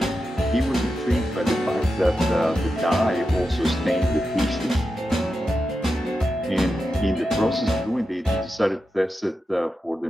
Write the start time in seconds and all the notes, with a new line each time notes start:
0.00 G#1 E2 C#3 G5, snare, ride
0.21 E2 B2, muted upright bass stroke, ride
0.37 D2 D3 A3 E5, kick, ride
0.59 D3 A3 D5, muted upright bass stroke, kick, snare, ride
0.74 B1 D3 A3 B3 D4 F#4, snare, ride
0.95 D3 A3 D4 F#4, ride
1.10 D2 A2 D3 A3 D5, kick, ride
1.31 D3 A3, ride
1.45 A2 D3 A3 B3 D4 F#4, snare, ride
1.67 D3 A3 D4 F#4, muted upright bass stroke, ride
1.82 A1 A2 E3, kick, ride
2.04 E2 A2 E3 F#5, kick, ride
2.17 C#2 A2 E3 F#3 A3 C#4 E4 A5, snare, ride
2.40 A2 E3 C#4 E4 F#5, ride
2.55 D2 D3 A3, kick, ride
2.76 D3 A3 E5, snare, ride
2.91 F#2 D3 A3 B3 D4 F#4, snare, ride
3.13 D3 A3 D4 F#4, snare, ride
3.28 E1 E2 B2 F#5, kick, ride
3.50 E2 B2, kick, snare, ride
3.64 D2 E2 C#3 E3 G#3 B3 E4, snare, ride
3.86 E2 B2 B3 E4 E5, ride
4.01 E1 E2 B2, kick, ride
4.23 E2 B2, muted upright bass stroke, ride
4.37 B1 E2 C#3 E3 G#3 B3 E4, snare, ride
4.59 E2 B2 B3 E4, muted upright bass stroke, snare
4.70 A2, snare
4.74 A2 E3, kick, closed hi-hat
4.95 C#2 A2 E3 C5, closed hi-hat
5.10 E2 A2 E3 F#3 A3 C#4 E4 A4, snare, closed hi-hat
5.31 A2 F#3 C#4 E4 C5, closed hi-hat
5.47 D2 D3 A3 E5, kick, closed hi-hat
5.68 D3 A3 C5, muted upright bass stroke, closed hi-hat
5.82 D2 D3 A3 B3 D4 F#4 A4, snare, closed hi-hat
6.05 D3 B3 D4 F#4 C5, muted upright bass stroke, closed hi-hat
6.20 E1 E2 B2 E5, kick, closed hi-hat
6.41 G#1 E2 B2 C5, closed hi-hat
6.56 B1 E2 C#3 E3 G#3 B3 E4 G4, snare, closed hi-hat
6.78 E2 C#3 B3 E4 C5, closed hi-hat
6.93 D2 E2 B2 E5, kick, closed hi-hat
7.15 E2 B2 E5, closed hi-hat
7.30 G#1 E2 C#3 E3 G#3 B3 E4, snare, closed hi-hat
7.51 E2 C#3 B3 E4, muted upright bass stroke, closed hi-hat
7.66 A2 E3 A3 C#4 E4 E5, kick, snare
8.25 A2 E3 A3 C#4 E4 E5, kick, crash